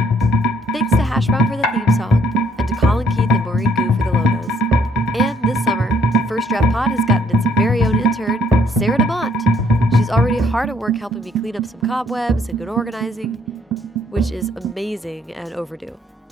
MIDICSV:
0, 0, Header, 1, 3, 480
1, 0, Start_track
1, 0, Tempo, 473186
1, 943, Time_signature, 4, 2, 24, 8
1, 14933, End_track
2, 0, Start_track
2, 0, Title_t, "Taiko and cinematic ensemble drums"
2, 107, Note_on_c, 9, 45, 69
2, 208, Note_off_c, 9, 45, 0
2, 214, Note_on_c, 9, 48, 47
2, 215, Note_on_c, 9, 41, 66
2, 233, Note_on_c, 9, 45, 69
2, 315, Note_off_c, 9, 48, 0
2, 316, Note_off_c, 9, 41, 0
2, 334, Note_off_c, 9, 45, 0
2, 336, Note_on_c, 9, 48, 51
2, 341, Note_on_c, 9, 45, 70
2, 437, Note_off_c, 9, 48, 0
2, 443, Note_off_c, 9, 45, 0
2, 456, Note_on_c, 9, 48, 67
2, 557, Note_off_c, 9, 48, 0
2, 688, Note_on_c, 9, 48, 45
2, 789, Note_off_c, 9, 48, 0
2, 818, Note_on_c, 9, 48, 53
2, 919, Note_off_c, 9, 48, 0
2, 928, Note_on_c, 9, 48, 70
2, 943, Note_on_c, 9, 41, 91
2, 943, Note_on_c, 9, 47, 92
2, 944, Note_on_c, 9, 45, 93
2, 1029, Note_off_c, 9, 48, 0
2, 1044, Note_off_c, 9, 47, 0
2, 1045, Note_off_c, 9, 41, 0
2, 1046, Note_off_c, 9, 45, 0
2, 1177, Note_on_c, 9, 48, 53
2, 1184, Note_on_c, 9, 45, 60
2, 1187, Note_on_c, 9, 47, 72
2, 1279, Note_off_c, 9, 48, 0
2, 1285, Note_off_c, 9, 45, 0
2, 1289, Note_off_c, 9, 47, 0
2, 1302, Note_on_c, 9, 45, 79
2, 1304, Note_on_c, 9, 47, 67
2, 1305, Note_on_c, 9, 48, 51
2, 1404, Note_off_c, 9, 45, 0
2, 1405, Note_off_c, 9, 47, 0
2, 1407, Note_off_c, 9, 48, 0
2, 1415, Note_on_c, 9, 45, 90
2, 1421, Note_on_c, 9, 47, 90
2, 1427, Note_on_c, 9, 48, 68
2, 1517, Note_off_c, 9, 45, 0
2, 1522, Note_off_c, 9, 47, 0
2, 1529, Note_off_c, 9, 48, 0
2, 1660, Note_on_c, 9, 37, 67
2, 1667, Note_off_c, 9, 37, 0
2, 1667, Note_on_c, 9, 37, 72
2, 1669, Note_on_c, 9, 48, 55
2, 1768, Note_off_c, 9, 37, 0
2, 1770, Note_off_c, 9, 48, 0
2, 1790, Note_on_c, 9, 48, 54
2, 1892, Note_off_c, 9, 48, 0
2, 1899, Note_on_c, 9, 45, 92
2, 1910, Note_on_c, 9, 47, 89
2, 1911, Note_on_c, 9, 48, 76
2, 2001, Note_off_c, 9, 45, 0
2, 2011, Note_off_c, 9, 47, 0
2, 2013, Note_off_c, 9, 48, 0
2, 2139, Note_on_c, 9, 41, 68
2, 2142, Note_on_c, 9, 45, 94
2, 2143, Note_on_c, 9, 47, 90
2, 2146, Note_on_c, 9, 48, 51
2, 2241, Note_off_c, 9, 41, 0
2, 2244, Note_off_c, 9, 45, 0
2, 2245, Note_off_c, 9, 47, 0
2, 2247, Note_off_c, 9, 48, 0
2, 2265, Note_on_c, 9, 48, 54
2, 2367, Note_off_c, 9, 48, 0
2, 2383, Note_on_c, 9, 48, 75
2, 2485, Note_off_c, 9, 48, 0
2, 2624, Note_on_c, 9, 48, 48
2, 2629, Note_on_c, 9, 41, 76
2, 2726, Note_off_c, 9, 48, 0
2, 2731, Note_off_c, 9, 41, 0
2, 2753, Note_on_c, 9, 48, 52
2, 2855, Note_off_c, 9, 48, 0
2, 2866, Note_on_c, 9, 41, 112
2, 2872, Note_on_c, 9, 45, 89
2, 2877, Note_on_c, 9, 48, 68
2, 2968, Note_off_c, 9, 41, 0
2, 2974, Note_off_c, 9, 45, 0
2, 2979, Note_off_c, 9, 48, 0
2, 3109, Note_on_c, 9, 48, 53
2, 3114, Note_on_c, 9, 45, 62
2, 3210, Note_off_c, 9, 48, 0
2, 3215, Note_off_c, 9, 45, 0
2, 3232, Note_on_c, 9, 45, 75
2, 3233, Note_on_c, 9, 48, 53
2, 3333, Note_off_c, 9, 45, 0
2, 3334, Note_off_c, 9, 48, 0
2, 3348, Note_on_c, 9, 45, 105
2, 3357, Note_on_c, 9, 48, 68
2, 3449, Note_off_c, 9, 45, 0
2, 3458, Note_off_c, 9, 48, 0
2, 3587, Note_on_c, 9, 45, 57
2, 3599, Note_on_c, 9, 48, 52
2, 3689, Note_off_c, 9, 45, 0
2, 3700, Note_off_c, 9, 48, 0
2, 3701, Note_on_c, 9, 45, 62
2, 3715, Note_on_c, 9, 48, 51
2, 3803, Note_off_c, 9, 45, 0
2, 3816, Note_off_c, 9, 48, 0
2, 3836, Note_on_c, 9, 48, 73
2, 3938, Note_off_c, 9, 48, 0
2, 3949, Note_on_c, 9, 45, 89
2, 4050, Note_off_c, 9, 45, 0
2, 4054, Note_on_c, 9, 41, 75
2, 4155, Note_off_c, 9, 41, 0
2, 4191, Note_on_c, 9, 45, 89
2, 4198, Note_on_c, 9, 48, 53
2, 4292, Note_off_c, 9, 45, 0
2, 4300, Note_off_c, 9, 48, 0
2, 4309, Note_on_c, 9, 45, 92
2, 4312, Note_on_c, 9, 48, 75
2, 4410, Note_off_c, 9, 45, 0
2, 4413, Note_off_c, 9, 48, 0
2, 4551, Note_on_c, 9, 48, 54
2, 4653, Note_off_c, 9, 48, 0
2, 4677, Note_on_c, 9, 48, 53
2, 4778, Note_off_c, 9, 48, 0
2, 4782, Note_on_c, 9, 41, 102
2, 4789, Note_on_c, 9, 47, 93
2, 4790, Note_on_c, 9, 48, 66
2, 4883, Note_off_c, 9, 41, 0
2, 4891, Note_off_c, 9, 47, 0
2, 4892, Note_off_c, 9, 48, 0
2, 5030, Note_on_c, 9, 48, 56
2, 5035, Note_on_c, 9, 47, 71
2, 5131, Note_off_c, 9, 48, 0
2, 5137, Note_off_c, 9, 47, 0
2, 5151, Note_on_c, 9, 48, 50
2, 5153, Note_on_c, 9, 47, 65
2, 5252, Note_off_c, 9, 48, 0
2, 5254, Note_off_c, 9, 47, 0
2, 5271, Note_on_c, 9, 47, 81
2, 5271, Note_on_c, 9, 48, 68
2, 5373, Note_off_c, 9, 47, 0
2, 5373, Note_off_c, 9, 48, 0
2, 5514, Note_on_c, 9, 47, 66
2, 5515, Note_on_c, 9, 48, 57
2, 5615, Note_off_c, 9, 47, 0
2, 5617, Note_off_c, 9, 48, 0
2, 5631, Note_on_c, 9, 48, 55
2, 5637, Note_on_c, 9, 47, 69
2, 5732, Note_off_c, 9, 48, 0
2, 5739, Note_off_c, 9, 47, 0
2, 5756, Note_on_c, 9, 48, 79
2, 5857, Note_off_c, 9, 48, 0
2, 5881, Note_on_c, 9, 47, 102
2, 5983, Note_off_c, 9, 47, 0
2, 5983, Note_on_c, 9, 41, 71
2, 6000, Note_on_c, 9, 48, 57
2, 6084, Note_off_c, 9, 41, 0
2, 6102, Note_off_c, 9, 48, 0
2, 6117, Note_on_c, 9, 48, 57
2, 6119, Note_on_c, 9, 47, 97
2, 6218, Note_off_c, 9, 48, 0
2, 6221, Note_off_c, 9, 47, 0
2, 6238, Note_on_c, 9, 47, 99
2, 6239, Note_on_c, 9, 48, 79
2, 6340, Note_off_c, 9, 47, 0
2, 6340, Note_off_c, 9, 48, 0
2, 6471, Note_on_c, 9, 48, 50
2, 6573, Note_off_c, 9, 48, 0
2, 6597, Note_on_c, 9, 48, 52
2, 6697, Note_on_c, 9, 41, 100
2, 6698, Note_off_c, 9, 48, 0
2, 6714, Note_on_c, 9, 48, 75
2, 6720, Note_on_c, 9, 45, 98
2, 6799, Note_off_c, 9, 41, 0
2, 6815, Note_off_c, 9, 48, 0
2, 6822, Note_off_c, 9, 45, 0
2, 6961, Note_on_c, 9, 48, 55
2, 7062, Note_off_c, 9, 48, 0
2, 7082, Note_on_c, 9, 48, 59
2, 7184, Note_off_c, 9, 48, 0
2, 7192, Note_on_c, 9, 48, 79
2, 7202, Note_on_c, 9, 45, 95
2, 7294, Note_off_c, 9, 48, 0
2, 7304, Note_off_c, 9, 45, 0
2, 7438, Note_on_c, 9, 48, 59
2, 7441, Note_on_c, 9, 45, 85
2, 7540, Note_off_c, 9, 48, 0
2, 7542, Note_off_c, 9, 45, 0
2, 7564, Note_on_c, 9, 48, 61
2, 7666, Note_off_c, 9, 48, 0
2, 7676, Note_on_c, 9, 48, 76
2, 7682, Note_on_c, 9, 45, 69
2, 7777, Note_off_c, 9, 48, 0
2, 7783, Note_off_c, 9, 45, 0
2, 7801, Note_on_c, 9, 45, 68
2, 7903, Note_off_c, 9, 45, 0
2, 7910, Note_on_c, 9, 41, 71
2, 7919, Note_on_c, 9, 45, 73
2, 7920, Note_on_c, 9, 48, 57
2, 8011, Note_off_c, 9, 41, 0
2, 8021, Note_off_c, 9, 45, 0
2, 8022, Note_off_c, 9, 48, 0
2, 8039, Note_on_c, 9, 45, 63
2, 8045, Note_on_c, 9, 48, 62
2, 8140, Note_off_c, 9, 45, 0
2, 8146, Note_off_c, 9, 48, 0
2, 8162, Note_on_c, 9, 48, 86
2, 8264, Note_off_c, 9, 48, 0
2, 8403, Note_on_c, 9, 48, 62
2, 8504, Note_off_c, 9, 48, 0
2, 8529, Note_on_c, 9, 48, 55
2, 8630, Note_off_c, 9, 48, 0
2, 8637, Note_on_c, 9, 41, 109
2, 8638, Note_on_c, 9, 45, 92
2, 8643, Note_on_c, 9, 47, 84
2, 8646, Note_on_c, 9, 48, 78
2, 8739, Note_off_c, 9, 41, 0
2, 8740, Note_off_c, 9, 45, 0
2, 8745, Note_off_c, 9, 47, 0
2, 8748, Note_off_c, 9, 48, 0
2, 8885, Note_on_c, 9, 47, 99
2, 8886, Note_on_c, 9, 45, 86
2, 8889, Note_on_c, 9, 48, 58
2, 8986, Note_off_c, 9, 47, 0
2, 8988, Note_off_c, 9, 45, 0
2, 8991, Note_off_c, 9, 48, 0
2, 9001, Note_on_c, 9, 48, 61
2, 9103, Note_off_c, 9, 48, 0
2, 9119, Note_on_c, 9, 45, 97
2, 9120, Note_on_c, 9, 48, 77
2, 9123, Note_on_c, 9, 47, 91
2, 9220, Note_off_c, 9, 45, 0
2, 9221, Note_off_c, 9, 48, 0
2, 9225, Note_off_c, 9, 47, 0
2, 9358, Note_on_c, 9, 48, 61
2, 9459, Note_off_c, 9, 48, 0
2, 9481, Note_on_c, 9, 48, 59
2, 9583, Note_off_c, 9, 48, 0
2, 9597, Note_on_c, 9, 48, 76
2, 9605, Note_on_c, 9, 45, 62
2, 9606, Note_on_c, 9, 47, 67
2, 9698, Note_off_c, 9, 48, 0
2, 9707, Note_off_c, 9, 45, 0
2, 9707, Note_off_c, 9, 47, 0
2, 9724, Note_on_c, 9, 47, 71
2, 9727, Note_on_c, 9, 45, 67
2, 9826, Note_off_c, 9, 47, 0
2, 9829, Note_off_c, 9, 45, 0
2, 9837, Note_on_c, 9, 41, 74
2, 9837, Note_on_c, 9, 48, 52
2, 9839, Note_on_c, 9, 47, 65
2, 9846, Note_on_c, 9, 45, 70
2, 9938, Note_off_c, 9, 48, 0
2, 9939, Note_off_c, 9, 41, 0
2, 9940, Note_off_c, 9, 47, 0
2, 9947, Note_off_c, 9, 45, 0
2, 9949, Note_on_c, 9, 48, 54
2, 9959, Note_on_c, 9, 47, 65
2, 9968, Note_on_c, 9, 45, 63
2, 10051, Note_off_c, 9, 48, 0
2, 10061, Note_off_c, 9, 47, 0
2, 10065, Note_on_c, 9, 48, 79
2, 10070, Note_off_c, 9, 45, 0
2, 10073, Note_on_c, 9, 47, 104
2, 10090, Note_on_c, 9, 45, 86
2, 10166, Note_off_c, 9, 48, 0
2, 10175, Note_off_c, 9, 47, 0
2, 10191, Note_off_c, 9, 45, 0
2, 10305, Note_on_c, 9, 41, 81
2, 10308, Note_on_c, 9, 48, 48
2, 10309, Note_on_c, 9, 47, 99
2, 10319, Note_on_c, 9, 45, 90
2, 10406, Note_off_c, 9, 41, 0
2, 10409, Note_off_c, 9, 48, 0
2, 10411, Note_off_c, 9, 47, 0
2, 10420, Note_off_c, 9, 45, 0
2, 10439, Note_on_c, 9, 48, 49
2, 10541, Note_off_c, 9, 48, 0
2, 10545, Note_on_c, 9, 41, 79
2, 10561, Note_on_c, 9, 48, 55
2, 10647, Note_off_c, 9, 41, 0
2, 10662, Note_off_c, 9, 48, 0
2, 10678, Note_on_c, 9, 48, 18
2, 10779, Note_off_c, 9, 48, 0
2, 10791, Note_on_c, 9, 48, 41
2, 10892, Note_off_c, 9, 48, 0
2, 10912, Note_on_c, 9, 48, 16
2, 11014, Note_off_c, 9, 48, 0
2, 11036, Note_on_c, 9, 48, 53
2, 11137, Note_off_c, 9, 48, 0
2, 11161, Note_on_c, 9, 48, 16
2, 11263, Note_off_c, 9, 48, 0
2, 11271, Note_on_c, 9, 48, 42
2, 11373, Note_off_c, 9, 48, 0
2, 11391, Note_on_c, 9, 48, 17
2, 11492, Note_off_c, 9, 48, 0
2, 11514, Note_on_c, 9, 48, 54
2, 11616, Note_off_c, 9, 48, 0
2, 11630, Note_on_c, 9, 48, 16
2, 11731, Note_off_c, 9, 48, 0
2, 11755, Note_on_c, 9, 48, 39
2, 11856, Note_off_c, 9, 48, 0
2, 11996, Note_on_c, 9, 48, 60
2, 12097, Note_off_c, 9, 48, 0
2, 12117, Note_on_c, 9, 48, 16
2, 12218, Note_off_c, 9, 48, 0
2, 12234, Note_on_c, 9, 48, 41
2, 12335, Note_off_c, 9, 48, 0
2, 12355, Note_on_c, 9, 48, 16
2, 12456, Note_off_c, 9, 48, 0
2, 12467, Note_on_c, 9, 48, 51
2, 12468, Note_on_c, 9, 41, 81
2, 12569, Note_off_c, 9, 41, 0
2, 12569, Note_off_c, 9, 48, 0
2, 12592, Note_on_c, 9, 48, 16
2, 12693, Note_off_c, 9, 48, 0
2, 12705, Note_on_c, 9, 48, 42
2, 12806, Note_off_c, 9, 48, 0
2, 12832, Note_on_c, 9, 48, 16
2, 12934, Note_off_c, 9, 48, 0
2, 12948, Note_on_c, 9, 48, 53
2, 13050, Note_off_c, 9, 48, 0
2, 13071, Note_on_c, 9, 48, 16
2, 13172, Note_off_c, 9, 48, 0
2, 13193, Note_on_c, 9, 48, 42
2, 13295, Note_off_c, 9, 48, 0
2, 13313, Note_on_c, 9, 48, 18
2, 13415, Note_off_c, 9, 48, 0
2, 13428, Note_on_c, 9, 48, 58
2, 13530, Note_off_c, 9, 48, 0
2, 13549, Note_on_c, 9, 48, 17
2, 13650, Note_off_c, 9, 48, 0
2, 13671, Note_on_c, 9, 48, 40
2, 13772, Note_off_c, 9, 48, 0
2, 13909, Note_on_c, 9, 48, 54
2, 14010, Note_off_c, 9, 48, 0
2, 14037, Note_on_c, 9, 48, 18
2, 14139, Note_off_c, 9, 48, 0
2, 14157, Note_on_c, 9, 48, 46
2, 14258, Note_off_c, 9, 48, 0
2, 14275, Note_on_c, 9, 48, 16
2, 14368, Note_on_c, 9, 41, 78
2, 14376, Note_off_c, 9, 48, 0
2, 14395, Note_on_c, 9, 48, 52
2, 14469, Note_off_c, 9, 41, 0
2, 14497, Note_off_c, 9, 48, 0
2, 14627, Note_on_c, 9, 48, 42
2, 14728, Note_off_c, 9, 48, 0
2, 14747, Note_on_c, 9, 48, 16
2, 14849, Note_off_c, 9, 48, 0
2, 14856, Note_on_c, 9, 48, 54
2, 14933, Note_off_c, 9, 48, 0
2, 14933, End_track
3, 0, Start_track
3, 0, Title_t, "Drums"
3, 209, Note_on_c, 9, 76, 35
3, 310, Note_off_c, 9, 76, 0
3, 329, Note_on_c, 9, 76, 40
3, 431, Note_off_c, 9, 76, 0
3, 450, Note_on_c, 9, 76, 46
3, 551, Note_off_c, 9, 76, 0
3, 696, Note_on_c, 9, 76, 42
3, 798, Note_off_c, 9, 76, 0
3, 817, Note_on_c, 9, 76, 38
3, 919, Note_off_c, 9, 76, 0
3, 937, Note_on_c, 9, 76, 45
3, 1038, Note_off_c, 9, 76, 0
3, 1309, Note_on_c, 9, 76, 36
3, 1410, Note_off_c, 9, 76, 0
3, 1420, Note_on_c, 9, 76, 50
3, 1521, Note_off_c, 9, 76, 0
3, 1667, Note_on_c, 9, 76, 35
3, 1768, Note_off_c, 9, 76, 0
3, 1784, Note_on_c, 9, 76, 35
3, 1886, Note_off_c, 9, 76, 0
3, 1904, Note_on_c, 9, 76, 45
3, 2005, Note_off_c, 9, 76, 0
3, 2142, Note_on_c, 9, 76, 35
3, 2243, Note_off_c, 9, 76, 0
3, 2274, Note_on_c, 9, 76, 37
3, 2375, Note_off_c, 9, 76, 0
3, 2398, Note_on_c, 9, 76, 43
3, 2499, Note_off_c, 9, 76, 0
3, 2631, Note_on_c, 9, 76, 38
3, 2732, Note_off_c, 9, 76, 0
3, 2757, Note_on_c, 9, 76, 35
3, 2859, Note_off_c, 9, 76, 0
3, 2881, Note_on_c, 9, 76, 44
3, 2982, Note_off_c, 9, 76, 0
3, 3109, Note_on_c, 9, 76, 40
3, 3210, Note_off_c, 9, 76, 0
3, 3231, Note_on_c, 9, 76, 39
3, 3332, Note_off_c, 9, 76, 0
3, 3351, Note_on_c, 9, 76, 53
3, 3453, Note_off_c, 9, 76, 0
3, 3709, Note_on_c, 9, 76, 42
3, 3810, Note_off_c, 9, 76, 0
3, 3829, Note_on_c, 9, 76, 49
3, 3930, Note_off_c, 9, 76, 0
3, 4068, Note_on_c, 9, 76, 40
3, 4169, Note_off_c, 9, 76, 0
3, 4203, Note_on_c, 9, 76, 43
3, 4305, Note_off_c, 9, 76, 0
3, 4322, Note_on_c, 9, 76, 52
3, 4423, Note_off_c, 9, 76, 0
3, 4559, Note_on_c, 9, 76, 47
3, 4661, Note_off_c, 9, 76, 0
3, 4674, Note_on_c, 9, 76, 43
3, 4776, Note_off_c, 9, 76, 0
3, 4796, Note_on_c, 9, 76, 53
3, 4898, Note_off_c, 9, 76, 0
3, 5029, Note_on_c, 9, 76, 45
3, 5131, Note_off_c, 9, 76, 0
3, 5149, Note_on_c, 9, 76, 45
3, 5250, Note_off_c, 9, 76, 0
3, 5274, Note_on_c, 9, 76, 56
3, 5375, Note_off_c, 9, 76, 0
3, 5513, Note_on_c, 9, 76, 42
3, 5615, Note_off_c, 9, 76, 0
3, 5634, Note_on_c, 9, 76, 42
3, 5736, Note_off_c, 9, 76, 0
3, 5754, Note_on_c, 9, 76, 61
3, 5856, Note_off_c, 9, 76, 0
3, 5993, Note_on_c, 9, 76, 45
3, 6095, Note_off_c, 9, 76, 0
3, 6119, Note_on_c, 9, 76, 43
3, 6220, Note_off_c, 9, 76, 0
3, 6238, Note_on_c, 9, 76, 49
3, 6339, Note_off_c, 9, 76, 0
3, 6472, Note_on_c, 9, 76, 46
3, 6573, Note_off_c, 9, 76, 0
3, 6599, Note_on_c, 9, 76, 42
3, 6700, Note_off_c, 9, 76, 0
3, 6722, Note_on_c, 9, 76, 52
3, 6824, Note_off_c, 9, 76, 0
3, 6963, Note_on_c, 9, 76, 43
3, 7064, Note_off_c, 9, 76, 0
3, 7083, Note_on_c, 9, 76, 45
3, 7184, Note_off_c, 9, 76, 0
3, 7200, Note_on_c, 9, 76, 54
3, 7302, Note_off_c, 9, 76, 0
3, 7450, Note_on_c, 9, 76, 40
3, 7551, Note_off_c, 9, 76, 0
3, 7567, Note_on_c, 9, 76, 39
3, 7668, Note_off_c, 9, 76, 0
3, 7679, Note_on_c, 9, 76, 51
3, 7780, Note_off_c, 9, 76, 0
3, 7925, Note_on_c, 9, 76, 36
3, 8026, Note_off_c, 9, 76, 0
3, 8048, Note_on_c, 9, 76, 39
3, 8149, Note_off_c, 9, 76, 0
3, 8170, Note_on_c, 9, 76, 46
3, 8272, Note_off_c, 9, 76, 0
3, 8411, Note_on_c, 9, 76, 41
3, 8512, Note_off_c, 9, 76, 0
3, 8536, Note_on_c, 9, 76, 38
3, 8637, Note_off_c, 9, 76, 0
3, 8652, Note_on_c, 9, 76, 44
3, 8753, Note_off_c, 9, 76, 0
3, 9009, Note_on_c, 9, 76, 38
3, 9110, Note_off_c, 9, 76, 0
3, 9125, Note_on_c, 9, 76, 52
3, 9226, Note_off_c, 9, 76, 0
3, 9358, Note_on_c, 9, 76, 36
3, 9460, Note_off_c, 9, 76, 0
3, 9480, Note_on_c, 9, 76, 38
3, 9582, Note_off_c, 9, 76, 0
3, 9600, Note_on_c, 9, 76, 44
3, 9702, Note_off_c, 9, 76, 0
3, 9842, Note_on_c, 9, 76, 35
3, 9944, Note_off_c, 9, 76, 0
3, 9957, Note_on_c, 9, 76, 35
3, 10059, Note_off_c, 9, 76, 0
3, 10083, Note_on_c, 9, 76, 43
3, 10184, Note_off_c, 9, 76, 0
3, 10322, Note_on_c, 9, 76, 40
3, 10424, Note_off_c, 9, 76, 0
3, 10447, Note_on_c, 9, 76, 35
3, 10549, Note_off_c, 9, 76, 0
3, 14933, End_track
0, 0, End_of_file